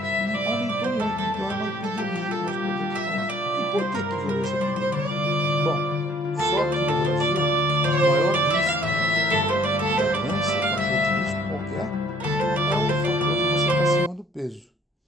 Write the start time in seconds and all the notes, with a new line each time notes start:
Already playing: G3 A#3 C4 D4 E4
0.00 C3 E5
0.19 G3 C4 E4
0.28 E5
0.34 G3 C4 E4 D5
0.51 A2 E5
0.68 G3 A3 C4 D5
0.84 G3 A3 C4 C5
0.99 E2 A4
1.17 G3 A3 C4 A4
1.33 G3 A3 C4 A4
1.48 A2 G4
1.66 G3 A3 C4
1.82 G3 A3 C4 A4
1.97 A#2 G4
2.10 G3 G4
2.15 A#3 D4 G4
2.20 G4
2.30 G3 A#3 D4 A4
2.46 A#2 G4
2.63 G3 A#3 D4
2.79 G3 A#3 D4
2.95 A#2 E5
3.13 G3 A#3 D4
3.29 G3 A#3 D4 D5
3.45 C3
3.62 G3 C4 E4
3.76 G3 C4 C5
3.81 E4 C5
3.94 G2 A#4
4.11 G3 C4 E4 C5
4.27 G3 C4 E4 A#4
4.43 C3 C5
4.60 G3 C4 E4 D5
4.76 G3 C4 E4 C5
4.92 D3 D5
5.09 D4 E4 F4
5.25 D4 E4 F4
5.42 A2
5.59 D4 E4 F4
5.75 D4 E4 F4
5.91 D3
6.08 D4 E4 F4
6.24 D4 E4 F4
6.38 D2 D3 A4
6.57 A3 D4 F4 C5
6.71 A3 D4 F4 D5
6.87 A2 A4
7.05 A3 D4 F4 C5
7.20 A3 D4 F4 D5
7.36 D2 D3 D5
7.52 A3 D4 F4
7.68 A3 D4 F4 D5
7.84 A1 A2 C5
7.98 A3 D5
8.03 C4 E4 C5
8.15 A3 C4 A#4 C5
8.19 E4
8.33 E2 D5
8.50 A3 C4 E4 E5
8.64 A3 C4 F5
8.69 E4 F5
8.81 A1 A2 E5
8.99 A3 C4 E4
9.15 A3 C4 E4 A#4
9.30 G1 G2 A4
9.48 A3 A#3 G4 C5
9.63 A3 A#3 G4 D5
9.79 D2 A4
9.97 A3 A#3 G4 C5
10.13 A3 A#3 G4 D5
10.28 G1 G2 D5
10.46 A3 A#3 G4 E5
10.62 A3 A#3 G4 F5
10.76 C2 C3 E5
10.95 G3 C4 E4
11.10 G3 C4 E4
11.26 G2
11.44 G3 C4 E4
11.59 G3 C4 E4
11.75 C2 C3
11.92 G3 C4 E4
12.08 G3 C4 E4
12.20 D2 D3 A4 A#4
12.40 A3 D4 F4 C5
12.56 A3 D4 F4 D5
12.71 A2 A4
12.89 A3 D4 F4 C5
13.04 A3 D4 F4 D5
13.20 D2 D3 D5
13.38 A3 D4 F4
13.54 A3 D4 F4
13.68 A#1 A#2 C5
13.88 A#3 C4 D4
14.03 A#3 C4 D4